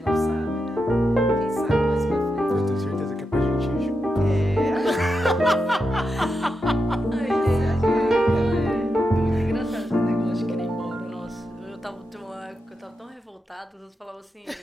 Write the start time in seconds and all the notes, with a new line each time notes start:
0.06 D#2 D#4 G4
0.46 G3 C4 D#4
0.77 F4 A4
0.87 A#1 A#2 G4 A#4
1.16 A4 C5
1.28 G3 C4 D#4 A4
1.56 D#4 G4
1.69 D2 D3 G#4 A#4
2.10 F3 C4 D4 G#4
2.38 D4 G4
2.50 G2 B3
2.92 G3 B3 F4
3.32 C2 C3 D4 F4
3.73 A#3 C4 D4 D#4
4.03 D#4 G4
4.15 G1 G2
4.56 A#3 C4 D4 D#4 A4
4.85 F4 A4
4.97 F2
5.26 A4 C5
5.38 F3 A3 D#4 D#5
5.42 C5
5.80 C2
6.21 F3 A3 D#4
6.62 A#1 D4 F4
7.04 A3 A#3 D4
7.30 D#4 G4
7.46 F1
7.83 A3 A#3 D4 A4
7.88 F4
8.11 A#4
8.15 G4
8.27 F1 A2
8.52 F4
8.57 D4
8.66 A3 A#3 D4 G4
8.95 A4
8.99 F4
9.10 F1 A2
9.51 A3 A#3 D4
9.90 A#2 F3 A3 D4 F4
10.34 F4
10.42 A4
10.50 C5
10.59 F5
10.69 A5
10.80 C6
10.91 F6